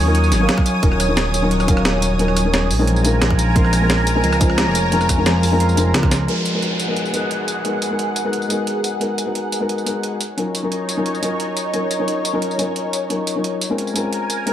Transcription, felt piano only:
0.06 F#3 C#4 D#4 F4 A#4
0.38 F#3 C#4 D#4 F5
0.42 A#4
0.82 F#3 C#4 D#4 F4 A#4
1.08 F#3 C#4 D#4 F4 A#4
1.42 F#3 C#4 D#4 F4 A#4
1.66 F#3 C#4 D#4 F5
1.70 A#4
2.18 F#3 C#4 D#4 F4 A#4
2.44 F#3 C#4 D#4 F4 A#4
2.78 G#3 C4 C#4 F4 A#4
3.03 G#3 C4 C#4 F4
3.07 A#4
3.55 G#3 C4 C#4 F4 A#4
3.80 G#3 C4 C#4 F4 A#4
4.15 G#3 C4 C#4 F4 A#4
4.39 G#3 C#4 F4 C5
4.43 A#4
4.91 G#3 C4 C#4 F4 A#4
5.17 G#3 C4 C#4 F4 A#4
5.51 G#3 C4 C#4 F4 A#4
5.75 G#3 C4 C#4 F4
5.79 A#4
6.27 G#3 B3 D#4 F#4 A#4
6.53 G#3 B3 D#4 F#4 A#4
6.87 G#3 B3 D#4 F#4 A#4
7.11 G#3 B3 D#4 F#4
7.16 A#4
7.64 G#3 B3 D#4 F#4 A#4
7.90 G#3 B3 D#4 F#4 A#4
8.24 G#3 B3 D#4 F#4 A#4
8.48 G#3 B3 D#4 F#4
8.52 A#4
9.00 G#3 B3 D#4 F#4 A#4
9.26 G#3 B3 D#4 F#4 A#4
9.60 G#3 B3 D#4 F#4 A#4
9.85 G#3 B3 D#4 F#4 A#4
10.37 F#3 C#4 D#4 F4 A#4
10.62 F#3 C#4 D#4 F4 A#4
10.96 F#3 C#4 D#4 F4 A#4
11.20 F#3 C#4 D#4 F4
11.25 A#4
11.73 F#3 C#4 D#4 F4 A#4
11.99 F#3 C#4 D#4 F4 A#4
12.33 F#3 C#4 D#4 F4 A#4
12.57 F#3 C#4 D#4 F4
12.61 A#4
13.09 F#3 C#4 D#4 F4 A#4
13.35 F#3 C#4 D#4 F4 A#4
13.69 G#3 C4 C#4 F4 A#4
13.93 G#3 C4 C#4 F4
13.97 A#4
14.46 G#3 C4 C#4 F4 A#4

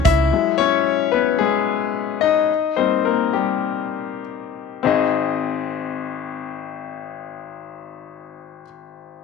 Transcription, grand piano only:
Already playing: F3 C4 C#4 D#4 C5 C#5
0.05 E4 E5
0.32 F#3 G#3 E4
0.58 C#4 C#5
1.12 B3 B4
1.39 G#3 G#4
2.21 D#4 D#5
2.76 G3 A#3 C4 D#4 C5
3.05 A#3 A#4
3.33 G3 G4
4.83 G#1 C4 D#4 G#4
4.87 D#5

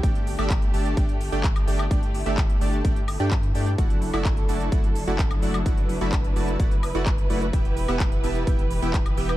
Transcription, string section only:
Already playing: G4
0.03 A3 D4
1.91 E4
3.78 F#3 D4 A4
5.66 B4
7.53 E3 G4

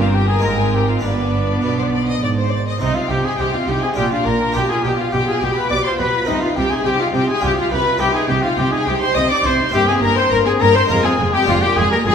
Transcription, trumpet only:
0.00 F4
0.14 G4
0.28 G#4
0.43 A#4
0.59 G#4
0.73 G4
0.88 F4
1.03 D4
2.81 D#4
2.95 F4
3.10 G4
3.25 G#4
3.39 G4
3.54 F4
3.68 G4
3.82 G#4
3.97 G4
4.11 F4
4.25 A#4
4.55 G4
4.68 G#4
4.83 G4
4.97 F4
5.11 G4
5.26 G#4
5.41 G4
5.55 B4
5.70 D5
5.84 C5
5.99 B4
6.27 D#4
6.42 F4
6.56 G4
6.71 G#4
6.85 G4
7.00 F4
7.13 G4
7.27 G#4
7.42 G4
7.57 F4
7.71 B4
8.00 G4
8.14 G#4
8.28 G4
8.42 F4
8.57 G4
8.72 G#4
8.87 G4
9.01 C5
9.15 D#5
9.30 D5
9.45 C5
9.73 G4
9.88 G#4
10.03 A#4
10.18 C5
10.33 A#4
10.47 G#4
10.62 A#4
10.76 C5
10.91 A#4
11.05 G#4
11.33 G4
11.48 F4
11.62 G4
11.77 G#4
11.91 A#4
12.05 G#4

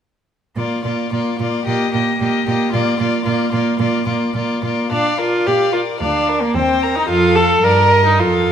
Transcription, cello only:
0.56 A#2
0.85 A#2
1.12 A#2
1.40 A#2
1.67 A#2
1.94 A#2
2.21 A#2
2.47 A#2
2.74 A#2
3.00 A#2
3.26 A#2
3.53 A#2
3.79 A#2
4.06 A#2
4.34 A#2
4.63 A#2
4.91 A#2
5.47 A#2
6.01 D2
6.54 D#2
7.09 F2
7.62 G2
8.18 F2

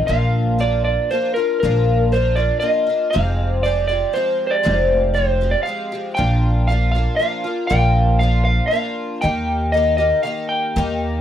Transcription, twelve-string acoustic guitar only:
0.08 A#2 F3 A#3 D4 F4
0.59 F3 A#3 D4 F4
1.11 F3 A#3 D4
1.15 F4
1.36 A#3 D4 F4
1.63 A#2 F3 A#3 D4 F4
2.12 F3 A#3 D4 F4
2.36 A#3 D4 F4
2.61 F3 A#3 D4 F4
2.87 A#3 D4 F4
3.13 F2 C3 F3 G#3 C4 G4
3.64 F3 G#3 C4 G4
3.89 F3 G#3 C4 G4
4.13 F3 G#3 C4
4.17 G4
4.63 F2 C3 F3 G#3 C4 G4
5.14 F3 G#3 C4 G4
5.41 F3 G#3 C4 G4
5.66 F3 G#3 C4 G4
5.92 F3 G#3 C4 G4
6.16 A#2 F3 A#3 D4 F4
6.69 F3 A#3 D4 F4
6.95 A#3 D4 F4
7.19 F3 A#3 D4 F4
7.44 A#3 D4 F4
7.70 A#2 F3 A#3 D4 F4
8.21 F3 A#3 D4 F4
8.71 F3 A#3 D4
8.75 F4
9.22 D#3 A#3 D#4 G4
9.74 D#3 A#3 D#4 G4
9.98 A#3 D#4 G4
10.23 D#3 A#3 D#4 G4
10.76 D#3 A#3 D#4 G4

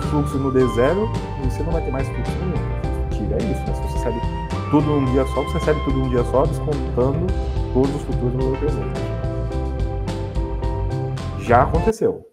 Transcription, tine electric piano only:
0.02 D4 G4 A#4 G5
0.30 D4 G4 A#4 A5
0.57 D4 G4 A#4 G5
0.86 D4 G4 A#4 G5
1.13 D4 G4 A#4 G5
1.42 D4 G4 A#4 G5
1.70 D4 G4 A#4 G5
1.99 D4 G4 A#4 G5
2.27 D4 G4 A#4 G5
2.54 D4 G4 A#4 A5
2.83 E4 G4 C5 G5
3.11 E4 G4 C5 G5
3.39 E4 G4 C5 D5
3.67 E4 G4 C5 E5
3.95 E4 G4 C5 E5
4.23 E4 G4 C5 A5
4.52 E4 G4 C5 G5
4.79 E4 G4 C5 G5
5.07 E4 G4 C5 G5
5.34 E4 G4 C5 G5
5.61 E4 G4 C5 E5
5.89 E4 G4 C5 G5
6.16 E4 G4 C5 G5
6.43 E4 G4 C5 G5
6.71 E4 G4 C5 G5
7.00 E4 G4 C5 E5
7.28 E4 G4 C5 G5
7.56 E4 G4 C5 A5
7.84 E4 G4 C5 G5
8.11 E4 G4 C5 G5
8.39 E4 G4 C5 A#5
8.66 E4 G4 C5 G5
8.94 E4 G4 C5 E5
9.23 E4 G4 C5 E5
9.51 E4 G4 C5 G5
9.79 E4 G4 C5 G5
10.07 E4 G4 C5 A5
10.35 E4 G4 C5 A#5
10.62 E4 G4 C5 A#5
10.90 E4 G4 C5 G5
11.18 E5 C6
11.33 D6
11.47 G5 E6
11.61 E5 C6
11.73 D4 F4 A4 C5 F5

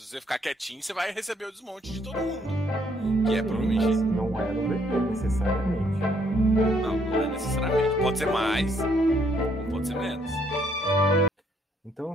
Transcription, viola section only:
2.16 C5
2.72 C5
3.28 A4
3.83 A4
4.38 G4
4.92 G4
5.49 C5
6.04 C5
6.58 A4
7.15 A4
7.70 A4
8.26 G4
8.81 G4
9.38 A4
9.96 B4
10.54 A4
10.82 D5
11.10 B4

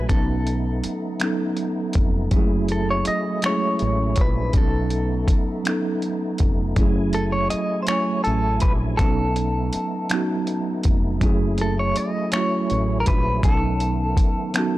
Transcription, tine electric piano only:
Already playing: F#3 A3 C#4 E4 F#4
0.09 F#3 B3 C#4 D#4
0.14 A4
1.20 F#3 B3 C#4 D#4
1.25 A4
2.31 F#3 G#3 C#4
2.35 A3 E4 G#4
3.42 F#3 G#3 C#4
3.47 A3 E4 G#4
4.53 F#3 B3 C#4
4.57 D4 A4
4.64 D#4
5.64 F#3 B3 C#4
5.68 D#4 A4
6.75 F#3 A3 C#4 E4
6.81 G#4
7.87 F#3 A3 C#4
7.91 E4 G#5
8.98 F#3 B3 C#4 D#4
9.04 A4
10.10 F#3 B3 C#4 D#4
10.15 F#4
11.20 F#3 A3 C#4 E4
11.25 G#4
12.32 F#3 A3 C#4 E4
12.37 F#4
13.44 F#3 B3 C#4
13.48 D#4 A4
14.54 F#3 B3 C#4 D#4
14.59 F#4

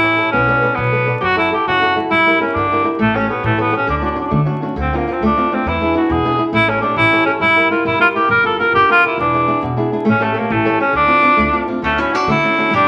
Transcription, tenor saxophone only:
Already playing: E4
0.32 C#4
0.76 B3
1.21 F#4 G4
1.39 E4
1.54 G4
1.68 F#4
2.11 E4
2.41 C#4
2.54 D4
2.99 A3
3.15 C#4
3.29 B3
3.45 A3
3.60 B3
3.76 C#4
3.89 D4
3.97 D4
4.04 D4
4.11 D4
4.20 D4
4.26 D4
4.33 D4
4.79 C4
4.96 A#3
5.13 C4
5.25 D4
5.54 C4
5.68 E4
5.96 F#4
6.11 G#4
6.53 E4
6.69 C#4
6.81 D4
6.97 E4
7.25 C#4
7.41 E4
7.70 F4
7.86 E4
8.01 F4
8.16 G4
8.30 A#4
8.46 A4
8.59 A#4
8.74 G4
8.91 F4
9.06 E4
9.20 D4
10.09 C#4
10.23 A3
10.38 A#3
10.51 A3
10.81 C#4
10.96 D4
11.83 A3
12.00 C#4
12.15 D4
12.30 E4
12.75 D4

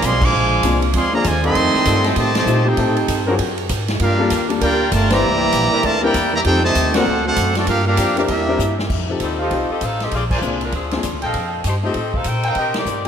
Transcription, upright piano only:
0.64 A#3 C4 D4 F4 G#4
1.13 A#3 C4 D4 F4 G#4
2.47 A3 C4 D#4 F4 G4
2.77 A3 C4 D#4 G4 A4
3.27 F#3 C4 D4 F4 G#4
4.18 G3 A#3 D4 F4 A4
4.49 G3 A#3 D4 F4 A4
6.03 G3 C4 D4 E4 A#4
6.45 G3 C4 D#4 F4 A4
6.95 A#3 C4 D4 F#4 A#4
8.17 C4 D4 E4 G4 A#4
8.48 C4 D4 E4 G4 A#4
9.09 C4 D#4 F4 G4 A4
9.51 C4 D#4 F4 G4 C5
10.42 A#3 C4 D4 F4 G#4
10.91 A#3 C4 D4 F4 G#4
11.83 A3 C4 D#4 F4 G4

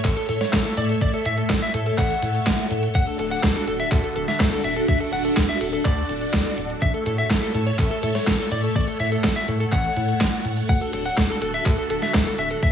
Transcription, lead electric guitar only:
0.05 A4
0.17 A4
0.29 A4
0.41 C#5
0.53 A4
0.65 A4
0.77 D5
0.90 A4
1.02 D5
1.14 A4
1.26 E5
1.38 A4
1.50 A4
1.62 E5
1.74 A4
1.87 A4
1.98 F#5
2.95 F#5
3.07 A4
3.19 A4
3.31 F#5
3.44 A4
3.56 A4
3.68 A4
3.80 E5
3.92 A4
4.04 A4
4.16 A4
4.28 E5
4.40 A4
4.52 A4
4.64 E5
4.76 A4
4.88 E5
5.00 A4
5.13 F#5
5.25 A4
5.37 A4
5.49 E5
5.61 A4
5.73 A4
5.85 D5
6.82 E5
6.94 A4
7.06 A4
7.18 E5
7.30 A4
7.42 A4
7.55 A4
7.67 C#5
7.79 A4
7.91 A4
8.03 A4
8.15 C#5
8.27 A4
8.40 A4
8.52 D5
8.64 A4
8.76 D5
8.88 A4
9.00 E5
9.12 A4
9.24 A4
9.36 E5
9.48 A4
9.60 A4
9.72 F#5
10.69 F#5
10.81 A4
10.93 A4
11.06 F#5
11.18 A4
11.30 A4
11.42 A4
11.54 E5
11.66 A4
11.78 A4
11.90 A4
12.02 E5
12.15 A4
12.27 A4
12.39 E5
12.51 A4
12.63 E5

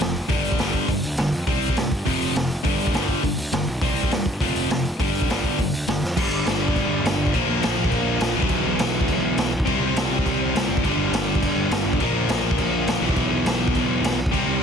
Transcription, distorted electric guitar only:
0.01 F2 C3
0.29 G2 D3 G3
0.59 G2 D3 G3
0.90 G2 D3
1.19 G2 D3
1.47 C3 G3 C4
1.78 C3 G3
2.05 F2 C3 F3
2.34 F2 C3
2.63 G2 D3 G3
2.93 G2 D3 G3
3.23 G2 D3
3.53 G2 D3
3.82 C3 G3 C4
4.12 C3 G3
4.41 F2 C3 F3
4.71 F2 C3
4.99 G2 D3 G3
5.30 G2 D3 G3
5.60 G2 D3
5.88 G2 D3
6.17 G2 D3 G3
7.33 A#2 F3 A#3
8.33 E2 B2 E3
9.65 C3 G3 C4
10.83 G2 D3 G3
11.99 A#2 F3 A#3
13.01 E2 B2 E3
14.31 C3 G3 C4

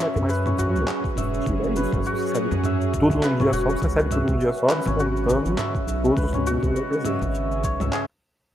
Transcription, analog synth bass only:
0.16 F#2
0.74 C#2
1.16 E1
1.46 F#1
1.92 F#1
2.51 F#2
3.10 C#2
3.52 E1
3.81 C#2
4.28 C#2
4.86 G#1
5.45 G#1
5.86 B1
6.17 C#2
6.62 C#2
7.21 G#1
7.63 B1
7.79 C#2

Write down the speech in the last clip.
vai ter mais fluxo nenhum, porque isso tira é isso, né? Se você recebe tudo num dia só, você recebe tudo num dia só, descontando todos os futuros do valor presente.